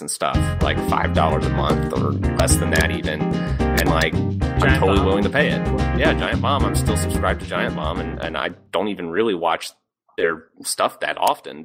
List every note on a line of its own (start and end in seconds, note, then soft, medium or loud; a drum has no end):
0.34 0.58 F1 medium
0.34 0.49 D#3 medium
0.34 0.52 G#3 medium
0.34 0.52 C4 medium
0.34 0.53 G#4 medium
0.34 muted clean electric guitar stroke medium
0.34 kick medium
0.34 closed hi-hat medium
0.34 high conga soft
0.34 low conga medium
0.34 shekere medium
0.50 shekere soft
0.61 0.75 F1 medium
0.61 0.79 D#3 medium
0.61 0.79 G#3 medium
0.61 0.79 C4 medium
0.61 0.79 G#4 medium
0.61 kick medium
0.61 snare soft
0.61 closed hi-hat soft
0.61 high conga medium
0.61 shekere medium
0.76 0.91 F3 medium
0.76 0.93 G#3 medium
0.76 0.93 C4 medium
0.76 0.93 D#4 medium
0.76 0.93 G4 medium
0.76 snare soft
0.76 closed hi-hat medium
0.76 shekere soft
0.88 muted fingered electric bass stroke soft
0.88 closed hi-hat medium
0.88 high conga medium
0.88 shekere medium
1.03 1.27 F2 medium
1.03 1.15 G#3 soft
1.03 1.15 C4 soft
1.03 1.15 G#4 soft
1.03 high conga soft
1.03 shekere soft
1.15 1.33 D#3 medium
1.15 1.33 G#3 medium
1.15 1.34 C4 medium
1.15 1.34 G#4 medium
1.15 closed hi-hat soft
1.15 high conga medium
1.15 low conga medium
1.15 shekere medium
1.29 1.41 C2 medium
1.29 1.42 G#3 medium
1.29 1.42 C4 medium
1.29 1.42 D#4 medium
1.29 1.42 G4 medium
1.29 closed hi-hat soft
1.29 low conga medium
1.29 shekere soft
1.42 1.66 C2 medium
1.42 1.60 D#3 medium
1.42 1.60 C4 medium
1.42 1.60 G4 medium
1.42 muted clean electric guitar stroke medium
1.42 closed hi-hat medium
1.42 high conga soft
1.42 shekere medium
1.58 1.64 F3 medium
1.58 shekere soft
1.69 1.83 C2 medium
1.69 1.87 D#3 medium
1.69 1.84 D#3 medium
1.69 1.88 A#3 medium
1.69 1.87 A#3 medium
1.69 1.88 D4 medium
1.69 1.88 D#4 medium
1.69 1.88 G4 loud
1.69 1.88 G4 medium
1.69 muted clean electric guitar stroke medium
1.69 snare medium
1.69 closed hi-hat medium
1.69 high conga medium
1.69 shekere medium
1.84 closed hi-hat soft
1.84 shekere soft
1.95 2.21 G2 medium
1.95 2.12 C3 medium
1.95 closed hi-hat medium
1.95 high conga medium
1.95 shekere medium
2.11 shekere soft
2.23 2.38 C3 medium
2.23 2.39 D#3 medium
2.23 2.38 A#3 medium
2.23 2.37 A#3 medium
2.23 2.37 C4 medium
2.23 2.38 D4 medium
2.23 2.38 D#4 medium
2.23 2.39 F4 medium
2.23 2.36 G4 medium
2.23 kick medium
2.23 closed hi-hat medium
2.23 shekere medium
2.37 2.50 C3 medium
2.37 2.49 A#3 soft
2.37 2.48 C4 soft
2.37 2.50 G4 soft
2.37 kick medium
2.37 shekere soft
2.49 2.75 F2 medium
2.49 2.68 D#3 medium
2.49 2.65 D#3 medium
2.49 2.68 G#3 medium
2.49 2.68 C4 medium
2.49 2.68 G#4 medium
2.49 kick medium
2.49 closed hi-hat medium
2.49 high conga soft
2.49 low conga medium
2.49 shekere medium
2.65 2.82 G#3 medium
2.65 2.82 C4 medium
2.65 2.82 D#4 medium
2.65 2.82 G4 medium
2.65 shekere soft
2.77 2.92 F2 medium
2.77 2.95 D#3 medium
2.77 2.96 G#3 medium
2.77 2.96 C4 medium
2.77 2.96 G#4 medium
2.77 kick medium
2.77 closed hi-hat soft
2.77 high conga medium
2.77 shekere medium
2.93 3.08 F3 medium
2.93 closed hi-hat soft
2.93 shekere soft
3.04 muted fingered electric bass stroke soft
3.04 closed hi-hat medium
3.04 high conga medium
3.04 shekere medium
3.19 3.44 F3 medium
3.19 3.32 G#3 medium
3.19 3.32 C4 soft
3.19 3.32 C4 medium
3.19 3.32 D#4 medium
3.19 3.32 G4 medium
3.19 3.32 G#4 soft
3.19 muted clean electric guitar stroke soft
3.19 high conga soft
3.19 shekere soft
3.31 3.50 D#3 medium
3.31 3.51 G#3 medium
3.31 3.51 C4 medium
3.31 3.51 G#4 medium
3.31 closed hi-hat soft
3.31 low conga medium
3.31 shekere medium
3.47 3.59 C2 medium
3.47 closed hi-hat soft
3.47 low conga medium
3.47 shekere soft
3.59 3.84 C2 medium
3.59 3.77 D#3 medium
3.59 3.78 A#3 medium
3.59 3.78 C4 medium
3.59 3.78 D4 medium
3.59 3.78 D#4 medium
3.59 3.78 G4 medium
3.59 3.79 G4 loud
3.59 closed hi-hat medium
3.59 high conga soft
3.59 shekere medium
3.74 3.81 F3 medium
3.74 shekere soft
3.86 4.00 C2 medium
3.86 4.02 D#3 medium
3.86 4.05 D#3 medium
3.86 4.05 A#3 medium
3.86 4.05 C4 medium
3.86 4.06 G4 medium
3.86 snare medium
3.86 closed hi-hat soft
3.86 high conga medium
3.86 shekere medium
4.02 closed hi-hat soft
4.02 shekere soft
4.13 4.38 G2 medium
4.13 4.29 C3 medium
4.13 4.28 A#3 medium
4.13 4.28 D4 medium
4.13 4.28 D#4 medium
4.13 4.29 G4 medium
4.13 closed hi-hat medium
4.13 high conga medium
4.13 shekere medium
4.30 shekere soft
4.41 4.56 C3 medium
4.41 4.59 D#3 medium
4.41 4.59 A#3 medium
4.41 4.59 C4 medium
4.41 4.60 G4 medium
4.41 kick medium
4.41 snare soft
4.41 closed hi-hat soft
4.41 shekere medium
4.56 4.68 C3 medium
4.56 4.69 A#3 medium
4.56 4.69 D4 medium
4.56 4.69 D#4 medium
4.56 4.69 G4 medium
4.56 kick medium
4.56 shekere soft
4.68 4.93 F2 medium
4.68 4.87 D#3 medium
4.68 4.84 D#3 medium
4.68 4.87 G#3 medium
4.68 4.87 C4 medium
4.68 4.87 G#4 medium
4.68 kick medium
4.68 closed hi-hat medium
4.68 high conga soft
4.68 low conga medium
4.68 shekere medium
4.85 shekere soft
4.96 5.10 F2 medium
4.96 5.14 D#3 medium
4.96 5.14 G#3 medium
4.96 5.14 C4 medium
4.96 5.15 G#4 medium
4.96 kick medium
4.96 closed hi-hat soft
4.96 high conga medium
4.96 shekere medium
5.11 5.26 F3 medium
5.11 5.28 G#3 medium
5.11 5.28 C4 medium
5.11 5.28 D#4 medium
5.11 5.28 G4 medium
5.11 closed hi-hat medium
5.11 shekere soft
5.22 muted fingered electric bass stroke soft
5.22 closed hi-hat medium
5.22 high conga medium
5.22 shekere medium
5.37 5.62 F3 medium
5.37 5.50 G#3 soft
5.37 5.51 C4 soft
5.37 5.51 G#4 soft
5.37 snare soft
5.37 high conga soft
5.37 shekere soft
5.50 5.69 D#3 medium
5.50 5.69 G#3 medium
5.50 5.69 C4 medium
5.50 5.69 G#4 medium
5.50 closed hi-hat soft
5.50 low conga medium
5.50 shekere medium
5.65 5.76 C2 medium
5.65 5.77 G#3 medium
5.65 5.78 C4 medium
5.65 5.78 D#4 medium
5.65 5.78 G4 medium
5.65 closed hi-hat soft
5.65 low conga medium
5.65 shekere soft
5.78 6.02 C2 medium
5.78 5.96 D#3 medium
5.78 5.96 A#3 medium
5.78 5.96 C4 medium
5.78 5.96 G4 medium
5.78 snare soft
5.78 closed hi-hat medium
5.78 high conga soft
5.78 shekere medium
5.94 6.01 F3 medium
5.94 shekere soft
6.05 6.18 C2 medium
6.05 6.23 D#3 medium
6.05 6.21 D#3 medium
6.05 6.23 A#3 medium
6.05 6.24 A#3 medium
6.05 6.23 C4 medium
6.05 6.24 D4 medium
6.05 6.24 D#4 medium
6.05 6.24 G4 medium
6.05 snare medium
6.05 closed hi-hat medium
6.05 high conga medium
6.05 shekere medium
6.20 snare soft
6.20 closed hi-hat medium
6.20 shekere soft
6.32 6.56 G2 medium
6.32 6.47 C3 medium
6.32 closed hi-hat medium
6.32 high conga medium
6.32 shekere medium
6.49 shekere soft
6.59 6.75 C3 medium
6.59 6.75 D#3 medium
6.59 6.74 A#3 medium
6.59 6.75 A#3 medium
6.59 6.74 C4 medium
6.59 6.74 D4 medium
6.59 6.75 D#4 medium
6.59 6.75 F4 medium
6.59 6.74 G4 medium
6.59 kick medium
6.59 closed hi-hat medium
6.59 shekere medium
6.75 6.86 C3 medium
6.75 6.87 A#3 soft
6.75 6.86 C4 soft
6.75 6.87 G4 medium
6.75 kick medium
6.75 snare soft
6.75 shekere soft
6.86 7.11 F2 medium
6.86 7.05 D#3 medium
6.86 7.02 D#3 medium
6.86 7.05 G#3 medium
6.86 7.05 C4 medium
6.86 7.05 G#4 medium
6.86 kick medium
6.86 closed hi-hat medium
6.86 high conga soft
6.86 low conga medium
6.86 shekere medium
7.03 7.18 G#3 medium
7.03 7.19 C4 medium
7.03 7.19 D#4 medium
7.03 7.19 G4 medium
7.03 shekere soft
7.14 7.27 F2 medium
7.14 7.32 D#3 medium
7.14 7.32 G#3 medium
7.14 7.33 C4 medium
7.14 7.33 G#4 medium
7.14 kick medium
7.14 closed hi-hat soft
7.14 high conga medium
7.14 shekere medium
7.29 7.45 F3 medium
7.29 kick medium
7.29 closed hi-hat medium
7.29 shekere soft
7.41 muted fingered electric bass stroke soft
7.41 closed hi-hat medium
7.41 high conga medium
7.41 shekere medium
7.55 7.79 F3 medium
7.55 7.68 G#3 medium
7.55 7.67 G#3 soft
7.55 7.68 C4 medium
7.55 7.67 C4 soft
7.55 7.68 D#4 medium
7.55 7.68 F4 loud
7.55 7.68 G#4 soft
7.55 high conga soft
7.55 shekere soft
7.68 7.86 D#3 medium
7.68 7.86 G#3 medium
7.68 7.86 C4 medium
7.68 7.87 G#4 medium
7.68 closed hi-hat soft
7.68 high conga medium
7.68 low conga medium
7.68 shekere medium
7.83 7.95 C2 medium
7.83 kick medium
7.83 closed hi-hat soft
7.83 low conga medium
7.83 shekere soft
7.95 8.19 C2 medium
7.95 8.13 D#3 medium
7.95 8.14 A#3 medium
7.95 8.14 C4 medium
7.95 8.14 D4 medium
7.95 8.14 D#4 medium
7.95 8.14 G4 medium
7.95 8.15 G4 medium
7.95 snare soft
7.95 closed hi-hat medium
7.95 high conga soft
7.95 shekere medium
8.12 8.18 F3 medium
8.12 shekere soft
8.22 8.36 C2 medium
8.22 8.41 D#3 medium
8.22 8.39 D#3 medium
8.22 8.41 A#3 medium
8.22 8.41 C4 medium
8.22 8.42 G4 medium
8.22 snare medium
8.22 closed hi-hat soft
8.22 high conga medium
8.22 shekere medium
8.38 closed hi-hat soft
8.38 high conga medium
8.38 shekere soft
8.50 8.74 G2 medium
8.50 8.65 C3 medium
8.50 8.64 A#3 medium
8.50 8.64 D4 medium
8.50 8.64 D#4 medium
8.50 8.65 G4 medium
8.50 closed hi-hat medium
8.50 high conga medium
8.50 shekere medium
8.66 low conga medium
8.66 shekere soft
8.77 8.92 C3 medium
8.77 8.95 D#3 medium
8.77 8.96 A#3 medium
8.77 8.96 C4 medium
8.77 8.96 G4 medium
8.77 kick medium
8.77 closed hi-hat soft
8.77 low conga medium
8.77 shekere medium
8.92 9.04 C3 medium
8.92 9.05 A#3 medium
8.92 9.05 D4 medium
8.92 9.05 D#4 medium
8.92 9.05 G4 medium
8.92 kick medium
8.92 low conga medium
8.92 shekere soft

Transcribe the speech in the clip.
and stuff, like five dollars a month or less than that even, and like I'm totally Bomb? willing to pay it. Yeah, Giant Bomb. I'm still subscribed to Giant Bomb, and and I don't even really watch their stuff that often,